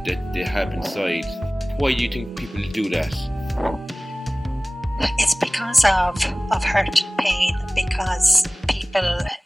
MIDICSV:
0, 0, Header, 1, 6, 480
1, 0, Start_track
1, 0, Tempo, 759494
1, 55, Time_signature, 4, 2, 24, 8
1, 5868, End_track
2, 0, Start_track
2, 0, Title_t, "Synth pluck"
2, 0, Program_c, 0, 84
2, 0, Note_on_c, 0, 82, 59
2, 0, Note_on_c, 0, 84, 58
2, 0, Note_on_c, 0, 86, 48
2, 270, Note_off_c, 0, 82, 0
2, 406, Note_off_c, 0, 84, 0
2, 541, Note_off_c, 0, 86, 0
2, 1494, Note_on_c, 0, 85, 57
2, 2189, Note_off_c, 0, 85, 0
2, 4615, Note_on_c, 0, 87, 57
2, 4767, Note_on_c, 0, 90, 56
2, 5868, Note_off_c, 0, 87, 0
2, 5868, Note_off_c, 0, 90, 0
2, 5868, End_track
3, 0, Start_track
3, 0, Title_t, "Soft synth lead"
3, 0, Program_c, 1, 80
3, 67, Note_on_c, 1, 78, 113
3, 549, Note_on_c, 1, 76, 94
3, 558, Note_off_c, 1, 78, 0
3, 1502, Note_off_c, 1, 76, 0
3, 1987, Note_on_c, 1, 79, 103
3, 2436, Note_off_c, 1, 79, 0
3, 2466, Note_on_c, 1, 81, 105
3, 2945, Note_on_c, 1, 82, 111
3, 2955, Note_off_c, 1, 81, 0
3, 3420, Note_off_c, 1, 82, 0
3, 3426, Note_on_c, 1, 84, 114
3, 3907, Note_on_c, 1, 80, 118
3, 3916, Note_off_c, 1, 84, 0
3, 4868, Note_on_c, 1, 78, 97
3, 4877, Note_off_c, 1, 80, 0
3, 5582, Note_off_c, 1, 78, 0
3, 5829, Note_on_c, 1, 75, 97
3, 5868, Note_off_c, 1, 75, 0
3, 5868, End_track
4, 0, Start_track
4, 0, Title_t, "Tine electric piano"
4, 0, Program_c, 2, 4
4, 0, Control_c, 2, 64, 127
4, 0, Note_on_c, 2, 48, 52
4, 0, Note_on_c, 2, 74, 56
4, 43, Note_on_c, 2, 54, 64
4, 56, Note_on_c, 2, 64, 60
4, 63, Control_c, 2, 64, 0
4, 64, Note_off_c, 2, 74, 0
4, 66, Note_off_c, 2, 48, 0
4, 69, Note_on_c, 2, 68, 57
4, 81, Note_on_c, 2, 57, 69
4, 185, Control_c, 2, 64, 127
4, 1225, Note_off_c, 2, 54, 0
4, 1232, Note_off_c, 2, 64, 0
4, 1238, Note_off_c, 2, 68, 0
4, 1245, Note_off_c, 2, 57, 0
4, 1251, Note_on_c, 2, 54, 64
4, 1257, Note_on_c, 2, 64, 55
4, 1264, Note_on_c, 2, 68, 57
4, 1270, Note_on_c, 2, 71, 69
4, 1961, Note_on_c, 2, 48, 63
4, 1973, Note_off_c, 2, 54, 0
4, 1974, Note_on_c, 2, 58, 59
4, 1976, Note_off_c, 2, 64, 0
4, 1980, Note_off_c, 2, 68, 0
4, 1983, Note_off_c, 2, 71, 0
4, 1983, Control_c, 2, 64, 0
4, 1987, Note_on_c, 2, 62, 48
4, 1999, Note_on_c, 2, 74, 73
4, 2022, Note_off_c, 2, 62, 0
4, 2028, Note_on_c, 2, 63, 56
4, 2085, Control_c, 2, 64, 127
4, 3863, Note_off_c, 2, 48, 0
4, 3869, Note_off_c, 2, 58, 0
4, 3882, Note_off_c, 2, 74, 0
4, 3882, Note_on_c, 2, 54, 63
4, 3895, Note_on_c, 2, 64, 59
4, 3896, Note_off_c, 2, 63, 0
4, 3902, Control_c, 2, 64, 0
4, 3907, Note_on_c, 2, 68, 57
4, 3920, Note_on_c, 2, 69, 76
4, 4024, Control_c, 2, 64, 127
4, 5783, Note_off_c, 2, 54, 0
4, 5790, Note_off_c, 2, 64, 0
4, 5796, Note_off_c, 2, 68, 0
4, 5802, Note_off_c, 2, 69, 0
4, 5802, Note_on_c, 2, 48, 65
4, 5815, Note_on_c, 2, 58, 63
4, 5822, Control_c, 2, 64, 0
4, 5828, Note_on_c, 2, 62, 49
4, 5840, Note_on_c, 2, 75, 71
4, 5862, Note_off_c, 2, 62, 0
4, 5868, Note_off_c, 2, 48, 0
4, 5868, Note_off_c, 2, 58, 0
4, 5868, Note_off_c, 2, 75, 0
4, 5868, End_track
5, 0, Start_track
5, 0, Title_t, "FM bass"
5, 0, Program_c, 3, 39
5, 56, Note_on_c, 3, 30, 115
5, 242, Note_off_c, 3, 30, 0
5, 418, Note_on_c, 3, 32, 84
5, 510, Note_off_c, 3, 32, 0
5, 777, Note_on_c, 3, 30, 50
5, 825, Note_off_c, 3, 30, 0
5, 897, Note_on_c, 3, 30, 89
5, 1268, Note_off_c, 3, 30, 0
5, 1497, Note_on_c, 3, 30, 47
5, 1544, Note_off_c, 3, 30, 0
5, 1616, Note_on_c, 3, 30, 96
5, 1709, Note_off_c, 3, 30, 0
5, 1856, Note_on_c, 3, 33, 90
5, 1949, Note_off_c, 3, 33, 0
5, 1976, Note_on_c, 3, 36, 116
5, 2255, Note_off_c, 3, 36, 0
5, 2336, Note_on_c, 3, 36, 49
5, 2384, Note_off_c, 3, 36, 0
5, 2696, Note_on_c, 3, 36, 90
5, 2789, Note_off_c, 3, 36, 0
5, 2813, Note_on_c, 3, 48, 97
5, 2907, Note_off_c, 3, 48, 0
5, 3654, Note_on_c, 3, 27, 96
5, 3841, Note_off_c, 3, 27, 0
5, 3895, Note_on_c, 3, 30, 113
5, 4082, Note_off_c, 3, 30, 0
5, 4256, Note_on_c, 3, 32, 81
5, 4349, Note_off_c, 3, 32, 0
5, 4616, Note_on_c, 3, 30, 50
5, 4664, Note_off_c, 3, 30, 0
5, 4733, Note_on_c, 3, 30, 90
5, 5106, Note_off_c, 3, 30, 0
5, 5336, Note_on_c, 3, 30, 48
5, 5384, Note_off_c, 3, 30, 0
5, 5457, Note_on_c, 3, 30, 96
5, 5550, Note_off_c, 3, 30, 0
5, 5697, Note_on_c, 3, 33, 86
5, 5789, Note_off_c, 3, 33, 0
5, 5816, Note_on_c, 3, 36, 107
5, 5868, Note_off_c, 3, 36, 0
5, 5868, End_track
6, 0, Start_track
6, 0, Title_t, "Drums"
6, 54, Note_on_c, 9, 42, 66
6, 55, Note_on_c, 9, 36, 119
6, 117, Note_off_c, 9, 42, 0
6, 118, Note_off_c, 9, 36, 0
6, 292, Note_on_c, 9, 42, 69
6, 294, Note_on_c, 9, 36, 87
6, 355, Note_off_c, 9, 42, 0
6, 357, Note_off_c, 9, 36, 0
6, 537, Note_on_c, 9, 42, 70
6, 543, Note_on_c, 9, 38, 108
6, 601, Note_off_c, 9, 42, 0
6, 606, Note_off_c, 9, 38, 0
6, 775, Note_on_c, 9, 42, 76
6, 838, Note_off_c, 9, 42, 0
6, 1016, Note_on_c, 9, 42, 66
6, 1079, Note_off_c, 9, 42, 0
6, 1137, Note_on_c, 9, 36, 94
6, 1200, Note_off_c, 9, 36, 0
6, 1256, Note_on_c, 9, 36, 86
6, 1257, Note_on_c, 9, 42, 73
6, 1319, Note_off_c, 9, 36, 0
6, 1320, Note_off_c, 9, 42, 0
6, 1497, Note_on_c, 9, 42, 72
6, 1502, Note_on_c, 9, 38, 112
6, 1560, Note_off_c, 9, 42, 0
6, 1565, Note_off_c, 9, 38, 0
6, 1732, Note_on_c, 9, 46, 74
6, 1735, Note_on_c, 9, 42, 43
6, 1795, Note_off_c, 9, 42, 0
6, 1795, Note_off_c, 9, 46, 0
6, 1795, Note_on_c, 9, 42, 51
6, 1855, Note_off_c, 9, 42, 0
6, 1855, Note_on_c, 9, 42, 64
6, 1915, Note_off_c, 9, 42, 0
6, 1915, Note_on_c, 9, 42, 66
6, 1974, Note_off_c, 9, 42, 0
6, 1974, Note_on_c, 9, 42, 64
6, 1975, Note_on_c, 9, 36, 120
6, 2037, Note_off_c, 9, 42, 0
6, 2038, Note_off_c, 9, 36, 0
6, 2211, Note_on_c, 9, 42, 67
6, 2213, Note_on_c, 9, 36, 88
6, 2274, Note_off_c, 9, 42, 0
6, 2276, Note_off_c, 9, 36, 0
6, 2456, Note_on_c, 9, 42, 68
6, 2462, Note_on_c, 9, 38, 115
6, 2519, Note_off_c, 9, 42, 0
6, 2525, Note_off_c, 9, 38, 0
6, 2694, Note_on_c, 9, 42, 74
6, 2757, Note_off_c, 9, 42, 0
6, 2813, Note_on_c, 9, 36, 101
6, 2876, Note_off_c, 9, 36, 0
6, 2936, Note_on_c, 9, 42, 65
6, 2999, Note_off_c, 9, 42, 0
6, 3056, Note_on_c, 9, 36, 93
6, 3120, Note_off_c, 9, 36, 0
6, 3175, Note_on_c, 9, 36, 88
6, 3176, Note_on_c, 9, 42, 76
6, 3239, Note_off_c, 9, 36, 0
6, 3240, Note_off_c, 9, 42, 0
6, 3417, Note_on_c, 9, 42, 74
6, 3422, Note_on_c, 9, 38, 109
6, 3480, Note_off_c, 9, 42, 0
6, 3485, Note_off_c, 9, 38, 0
6, 3651, Note_on_c, 9, 42, 66
6, 3654, Note_on_c, 9, 36, 94
6, 3714, Note_off_c, 9, 42, 0
6, 3717, Note_off_c, 9, 36, 0
6, 3894, Note_on_c, 9, 42, 67
6, 3895, Note_on_c, 9, 36, 117
6, 3957, Note_off_c, 9, 42, 0
6, 3958, Note_off_c, 9, 36, 0
6, 4131, Note_on_c, 9, 42, 69
6, 4133, Note_on_c, 9, 36, 87
6, 4194, Note_off_c, 9, 42, 0
6, 4196, Note_off_c, 9, 36, 0
6, 4376, Note_on_c, 9, 42, 68
6, 4382, Note_on_c, 9, 38, 115
6, 4439, Note_off_c, 9, 42, 0
6, 4445, Note_off_c, 9, 38, 0
6, 4614, Note_on_c, 9, 42, 75
6, 4677, Note_off_c, 9, 42, 0
6, 4733, Note_on_c, 9, 36, 96
6, 4796, Note_off_c, 9, 36, 0
6, 4856, Note_on_c, 9, 42, 66
6, 4920, Note_off_c, 9, 42, 0
6, 4977, Note_on_c, 9, 36, 93
6, 5040, Note_off_c, 9, 36, 0
6, 5096, Note_on_c, 9, 36, 84
6, 5097, Note_on_c, 9, 42, 74
6, 5159, Note_off_c, 9, 36, 0
6, 5160, Note_off_c, 9, 42, 0
6, 5337, Note_on_c, 9, 42, 75
6, 5342, Note_on_c, 9, 38, 113
6, 5400, Note_off_c, 9, 42, 0
6, 5405, Note_off_c, 9, 38, 0
6, 5457, Note_on_c, 9, 36, 100
6, 5520, Note_off_c, 9, 36, 0
6, 5571, Note_on_c, 9, 42, 66
6, 5634, Note_off_c, 9, 42, 0
6, 5814, Note_on_c, 9, 42, 65
6, 5815, Note_on_c, 9, 36, 122
6, 5868, Note_off_c, 9, 36, 0
6, 5868, Note_off_c, 9, 42, 0
6, 5868, End_track
0, 0, End_of_file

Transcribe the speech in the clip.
that they have inside. Why do you think people do that? It's because of, of hurt and pain, and because people,